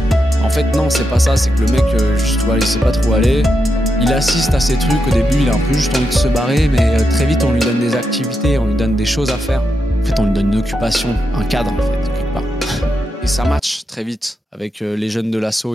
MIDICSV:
0, 0, Header, 1, 5, 480
1, 0, Start_track
1, 0, Key_signature, 3, "major"
1, 0, Tempo, 416667
1, 127, Time_signature, 4, 2, 24, 8
1, 15659, End_track
2, 0, Start_track
2, 0, Title_t, "Felt piano"
2, 0, Program_c, 0, 0
2, 129, Note_on_c, 0, 76, 116
2, 805, Note_off_c, 0, 76, 0
2, 845, Note_on_c, 0, 73, 86
2, 2000, Note_off_c, 0, 73, 0
2, 2043, Note_on_c, 0, 73, 101
2, 2496, Note_off_c, 0, 73, 0
2, 3246, Note_on_c, 0, 74, 91
2, 3475, Note_off_c, 0, 74, 0
2, 3967, Note_on_c, 0, 76, 106
2, 4644, Note_off_c, 0, 76, 0
2, 4681, Note_on_c, 0, 78, 75
2, 5598, Note_off_c, 0, 78, 0
2, 5645, Note_on_c, 0, 80, 80
2, 5874, Note_off_c, 0, 80, 0
2, 5898, Note_on_c, 0, 73, 105
2, 6344, Note_off_c, 0, 73, 0
2, 7099, Note_on_c, 0, 74, 88
2, 7321, Note_off_c, 0, 74, 0
2, 7806, Note_on_c, 0, 76, 122
2, 8484, Note_off_c, 0, 76, 0
2, 8527, Note_on_c, 0, 73, 83
2, 9681, Note_off_c, 0, 73, 0
2, 9725, Note_on_c, 0, 73, 93
2, 10177, Note_off_c, 0, 73, 0
2, 10927, Note_on_c, 0, 74, 85
2, 11155, Note_off_c, 0, 74, 0
2, 11652, Note_on_c, 0, 76, 97
2, 12326, Note_off_c, 0, 76, 0
2, 12362, Note_on_c, 0, 78, 73
2, 13279, Note_off_c, 0, 78, 0
2, 13324, Note_on_c, 0, 80, 77
2, 13553, Note_off_c, 0, 80, 0
2, 13577, Note_on_c, 0, 73, 92
2, 14024, Note_off_c, 0, 73, 0
2, 14774, Note_on_c, 0, 74, 81
2, 14999, Note_off_c, 0, 74, 0
2, 15491, Note_on_c, 0, 76, 110
2, 15659, Note_off_c, 0, 76, 0
2, 15659, End_track
3, 0, Start_track
3, 0, Title_t, "Ambient pad"
3, 0, Program_c, 1, 92
3, 127, Note_on_c, 1, 61, 72
3, 129, Note_on_c, 1, 56, 83
3, 129, Note_on_c, 1, 64, 91
3, 2029, Note_off_c, 1, 56, 0
3, 2047, Note_on_c, 1, 57, 76
3, 3929, Note_off_c, 1, 61, 0
3, 3929, Note_off_c, 1, 64, 0
3, 3948, Note_off_c, 1, 57, 0
3, 3967, Note_on_c, 1, 52, 82
3, 3967, Note_on_c, 1, 59, 76
3, 3967, Note_on_c, 1, 62, 71
3, 3967, Note_on_c, 1, 68, 90
3, 3968, Note_on_c, 1, 66, 71
3, 5868, Note_off_c, 1, 52, 0
3, 5868, Note_off_c, 1, 59, 0
3, 5868, Note_off_c, 1, 62, 0
3, 5868, Note_off_c, 1, 68, 0
3, 5887, Note_on_c, 1, 57, 81
3, 5889, Note_on_c, 1, 61, 74
3, 7769, Note_off_c, 1, 66, 0
3, 7788, Note_off_c, 1, 57, 0
3, 7806, Note_on_c, 1, 56, 78
3, 7808, Note_on_c, 1, 64, 86
3, 9690, Note_off_c, 1, 61, 0
3, 9707, Note_off_c, 1, 56, 0
3, 9708, Note_off_c, 1, 64, 0
3, 9727, Note_on_c, 1, 57, 77
3, 9727, Note_on_c, 1, 61, 69
3, 9727, Note_on_c, 1, 64, 85
3, 11628, Note_off_c, 1, 57, 0
3, 11628, Note_off_c, 1, 61, 0
3, 11628, Note_off_c, 1, 64, 0
3, 11648, Note_on_c, 1, 66, 70
3, 11649, Note_on_c, 1, 52, 79
3, 11649, Note_on_c, 1, 62, 68
3, 11649, Note_on_c, 1, 68, 87
3, 11650, Note_on_c, 1, 59, 72
3, 13549, Note_off_c, 1, 52, 0
3, 13549, Note_off_c, 1, 59, 0
3, 13549, Note_off_c, 1, 62, 0
3, 13549, Note_off_c, 1, 68, 0
3, 13566, Note_on_c, 1, 57, 80
3, 13568, Note_on_c, 1, 61, 74
3, 15449, Note_off_c, 1, 66, 0
3, 15467, Note_off_c, 1, 57, 0
3, 15659, Note_off_c, 1, 61, 0
3, 15659, End_track
4, 0, Start_track
4, 0, Title_t, "808-style bass"
4, 0, Program_c, 2, 38
4, 0, Note_on_c, 2, 30, 109
4, 119, Note_off_c, 2, 30, 0
4, 128, Note_on_c, 2, 37, 105
4, 1088, Note_on_c, 2, 35, 106
4, 1105, Note_off_c, 2, 37, 0
4, 1316, Note_off_c, 2, 35, 0
4, 1328, Note_on_c, 2, 37, 107
4, 1558, Note_off_c, 2, 37, 0
4, 1569, Note_on_c, 2, 35, 110
4, 2029, Note_off_c, 2, 35, 0
4, 2048, Note_on_c, 2, 33, 116
4, 3202, Note_off_c, 2, 33, 0
4, 3247, Note_on_c, 2, 33, 106
4, 3708, Note_off_c, 2, 33, 0
4, 3730, Note_on_c, 2, 33, 106
4, 3959, Note_off_c, 2, 33, 0
4, 3968, Note_on_c, 2, 28, 108
4, 5122, Note_off_c, 2, 28, 0
4, 5167, Note_on_c, 2, 28, 109
4, 5858, Note_off_c, 2, 28, 0
4, 5887, Note_on_c, 2, 30, 110
4, 7041, Note_off_c, 2, 30, 0
4, 7086, Note_on_c, 2, 30, 109
4, 7317, Note_off_c, 2, 30, 0
4, 7570, Note_on_c, 2, 30, 106
4, 7799, Note_off_c, 2, 30, 0
4, 7808, Note_on_c, 2, 37, 109
4, 8767, Note_off_c, 2, 37, 0
4, 9728, Note_on_c, 2, 33, 107
4, 10881, Note_off_c, 2, 33, 0
4, 10928, Note_on_c, 2, 33, 102
4, 11389, Note_off_c, 2, 33, 0
4, 11407, Note_on_c, 2, 33, 103
4, 11638, Note_off_c, 2, 33, 0
4, 11647, Note_on_c, 2, 28, 107
4, 12801, Note_off_c, 2, 28, 0
4, 12847, Note_on_c, 2, 28, 101
4, 13538, Note_off_c, 2, 28, 0
4, 13567, Note_on_c, 2, 30, 104
4, 14721, Note_off_c, 2, 30, 0
4, 14765, Note_on_c, 2, 30, 101
4, 14996, Note_off_c, 2, 30, 0
4, 15245, Note_on_c, 2, 30, 102
4, 15477, Note_off_c, 2, 30, 0
4, 15486, Note_on_c, 2, 37, 104
4, 15659, Note_off_c, 2, 37, 0
4, 15659, End_track
5, 0, Start_track
5, 0, Title_t, "Drums"
5, 127, Note_on_c, 9, 36, 118
5, 127, Note_on_c, 9, 42, 64
5, 242, Note_off_c, 9, 36, 0
5, 242, Note_off_c, 9, 42, 0
5, 368, Note_on_c, 9, 42, 77
5, 483, Note_off_c, 9, 42, 0
5, 607, Note_on_c, 9, 42, 65
5, 722, Note_off_c, 9, 42, 0
5, 847, Note_on_c, 9, 42, 68
5, 963, Note_off_c, 9, 42, 0
5, 1085, Note_on_c, 9, 42, 80
5, 1095, Note_on_c, 9, 38, 120
5, 1201, Note_off_c, 9, 42, 0
5, 1210, Note_off_c, 9, 38, 0
5, 1328, Note_on_c, 9, 36, 99
5, 1443, Note_off_c, 9, 36, 0
5, 1456, Note_on_c, 9, 37, 94
5, 1567, Note_on_c, 9, 42, 71
5, 1569, Note_on_c, 9, 36, 92
5, 1571, Note_off_c, 9, 37, 0
5, 1682, Note_off_c, 9, 42, 0
5, 1684, Note_off_c, 9, 36, 0
5, 1809, Note_on_c, 9, 42, 42
5, 1925, Note_off_c, 9, 42, 0
5, 1929, Note_on_c, 9, 42, 72
5, 2044, Note_off_c, 9, 42, 0
5, 2048, Note_on_c, 9, 36, 114
5, 2048, Note_on_c, 9, 42, 66
5, 2163, Note_off_c, 9, 42, 0
5, 2164, Note_off_c, 9, 36, 0
5, 2289, Note_on_c, 9, 42, 79
5, 2404, Note_off_c, 9, 42, 0
5, 2527, Note_on_c, 9, 42, 66
5, 2642, Note_off_c, 9, 42, 0
5, 2767, Note_on_c, 9, 42, 63
5, 2882, Note_off_c, 9, 42, 0
5, 3004, Note_on_c, 9, 42, 79
5, 3014, Note_on_c, 9, 38, 119
5, 3119, Note_off_c, 9, 42, 0
5, 3129, Note_off_c, 9, 38, 0
5, 3247, Note_on_c, 9, 36, 103
5, 3362, Note_off_c, 9, 36, 0
5, 3486, Note_on_c, 9, 42, 73
5, 3601, Note_off_c, 9, 42, 0
5, 3727, Note_on_c, 9, 42, 69
5, 3730, Note_on_c, 9, 36, 94
5, 3842, Note_off_c, 9, 42, 0
5, 3846, Note_off_c, 9, 36, 0
5, 3967, Note_on_c, 9, 42, 67
5, 3968, Note_on_c, 9, 36, 110
5, 4082, Note_off_c, 9, 42, 0
5, 4083, Note_off_c, 9, 36, 0
5, 4208, Note_on_c, 9, 42, 78
5, 4323, Note_off_c, 9, 42, 0
5, 4447, Note_on_c, 9, 42, 67
5, 4562, Note_off_c, 9, 42, 0
5, 4686, Note_on_c, 9, 42, 67
5, 4802, Note_off_c, 9, 42, 0
5, 4924, Note_on_c, 9, 42, 82
5, 4934, Note_on_c, 9, 38, 113
5, 5039, Note_off_c, 9, 42, 0
5, 5049, Note_off_c, 9, 38, 0
5, 5167, Note_on_c, 9, 36, 104
5, 5282, Note_off_c, 9, 36, 0
5, 5409, Note_on_c, 9, 42, 72
5, 5524, Note_off_c, 9, 42, 0
5, 5649, Note_on_c, 9, 42, 68
5, 5764, Note_off_c, 9, 42, 0
5, 5887, Note_on_c, 9, 42, 65
5, 5888, Note_on_c, 9, 36, 115
5, 6002, Note_off_c, 9, 42, 0
5, 6003, Note_off_c, 9, 36, 0
5, 6127, Note_on_c, 9, 42, 81
5, 6242, Note_off_c, 9, 42, 0
5, 6366, Note_on_c, 9, 42, 68
5, 6481, Note_off_c, 9, 42, 0
5, 6606, Note_on_c, 9, 42, 67
5, 6721, Note_off_c, 9, 42, 0
5, 6842, Note_on_c, 9, 42, 83
5, 6852, Note_on_c, 9, 38, 113
5, 6957, Note_off_c, 9, 42, 0
5, 6967, Note_off_c, 9, 38, 0
5, 7087, Note_on_c, 9, 36, 100
5, 7202, Note_off_c, 9, 36, 0
5, 7326, Note_on_c, 9, 42, 74
5, 7442, Note_off_c, 9, 42, 0
5, 7568, Note_on_c, 9, 42, 69
5, 7571, Note_on_c, 9, 36, 97
5, 7683, Note_off_c, 9, 42, 0
5, 7686, Note_off_c, 9, 36, 0
5, 7807, Note_on_c, 9, 36, 111
5, 7807, Note_on_c, 9, 42, 65
5, 7922, Note_off_c, 9, 42, 0
5, 7923, Note_off_c, 9, 36, 0
5, 8046, Note_on_c, 9, 42, 77
5, 8162, Note_off_c, 9, 42, 0
5, 8286, Note_on_c, 9, 42, 68
5, 8401, Note_off_c, 9, 42, 0
5, 8526, Note_on_c, 9, 42, 65
5, 8641, Note_off_c, 9, 42, 0
5, 8763, Note_on_c, 9, 42, 78
5, 8773, Note_on_c, 9, 38, 120
5, 8879, Note_off_c, 9, 42, 0
5, 8888, Note_off_c, 9, 38, 0
5, 9134, Note_on_c, 9, 37, 97
5, 9247, Note_on_c, 9, 42, 73
5, 9249, Note_off_c, 9, 37, 0
5, 9362, Note_off_c, 9, 42, 0
5, 9488, Note_on_c, 9, 42, 41
5, 9603, Note_off_c, 9, 42, 0
5, 9607, Note_on_c, 9, 42, 69
5, 9722, Note_off_c, 9, 42, 0
5, 10694, Note_on_c, 9, 38, 108
5, 10809, Note_off_c, 9, 38, 0
5, 12612, Note_on_c, 9, 38, 110
5, 12728, Note_off_c, 9, 38, 0
5, 14532, Note_on_c, 9, 38, 112
5, 14647, Note_off_c, 9, 38, 0
5, 15659, End_track
0, 0, End_of_file